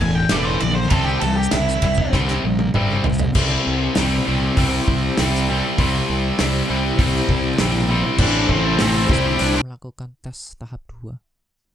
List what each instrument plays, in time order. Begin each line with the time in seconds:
0.00 fingered electric bass E1, distorted electric guitar A2 E3, lead electric guitar G#5, kick
0.15 lead electric guitar G5
0.29 fingered electric bass E1, distorted electric guitar A2 E3 A3, lead electric guitar D5, snare, ride
0.45 lead electric guitar C5
0.60 fingered electric bass A#1, distorted electric guitar A2 E3, lead electric guitar D5, ride
0.75 lead electric guitar C5
0.89 fingered electric bass C2, distorted electric guitar C3 G3 C4, lead electric guitar A4, kick, ride
1.05 lead electric guitar G4
1.20 fingered electric bass C2, distorted electric guitar C3 G3, lead electric guitar A4, ride
1.36 lead electric guitar G4
1.51 fingered electric bass C2, distorted electric guitar C3 G3, lead electric guitar E4, snare, ride
1.82 fingered electric bass C2, distorted electric guitar C3 G3, kick, ride
1.98 kick
2.13 fingered electric bass C2, distorted electric guitar C3 G3 C4, kick, snare
2.28 snare
2.44 fingered electric bass A#1, distorted electric guitar C3 G3
2.59 high tom
2.74 fingered electric bass G1, distorted electric guitar C3 G3 C4, mid tom
3.04 fingered electric bass C2, distorted electric guitar C3 G3, floor tom
3.19 floor tom
3.35 fingered electric bass C2, distorted electric guitar C3 G3 C4, string machine C4 E4 G4 C5, kick, crash
3.67 fingered electric bass C2
3.96 fingered electric bass C2, distorted electric guitar C3 G3 C4, snare, open hi-hat
4.26 fingered electric bass C2, distorted electric guitar C3 G3 C4
4.57 fingered electric bass C2, distorted electric guitar C3 G3 C4, kick, open hi-hat
4.88 fingered electric bass C2, kick
5.18 fingered electric bass C2, distorted electric guitar C3 G3 C4, snare, open hi-hat
5.49 distorted electric guitar C3 G3 C4
5.78 fingered electric bass C2, distorted electric guitar C3 G3 C4, string machine E4 G4 C5, kick, open hi-hat
6.10 fingered electric bass C2
6.39 fingered electric bass C2, distorted electric guitar C3 G3 C4, snare, open hi-hat
6.69 fingered electric bass C2, distorted electric guitar C3 G3 C4
6.98 fingered electric bass C2, distorted electric guitar C3 G3 C4, kick, open hi-hat
7.29 fingered electric bass C2, kick
7.58 fingered electric bass A#1, distorted electric guitar C3 G3 C4, snare, open hi-hat
7.90 distorted electric guitar C3 G3 C4
8.18 fingered electric bass A1, distorted electric guitar A2 E3 A3 C4 E4 A4, upright piano A3 C4 E4 G4, string machine A3 C4 E4 G4, lead electric guitar D4, kick, crash
8.49 fingered electric bass A1, lead electric guitar C4, kick
8.65 distorted electric guitar A3 C4 E4 A4
8.78 fingered electric bass A1, distorted electric guitar A2 E3 A3 C4 E4 A4, upright piano A3 C4 E4 G4, lead electric guitar C4, snare, open hi-hat
8.95 distorted electric guitar A3 C4 E4 A4
9.09 fingered electric bass C2, distorted electric guitar C3 G3 C4 E4, upright piano G3 C4 E4 G4, string machine G3 C4 E4 G4, kick
9.13 distorted electric guitar G4 C5
9.25 distorted electric guitar C4 E4 G4 C5
9.39 fingered electric bass C2, lead electric guitar D4, open hi-hat
9.56 distorted electric guitar C4 E4 G4 C5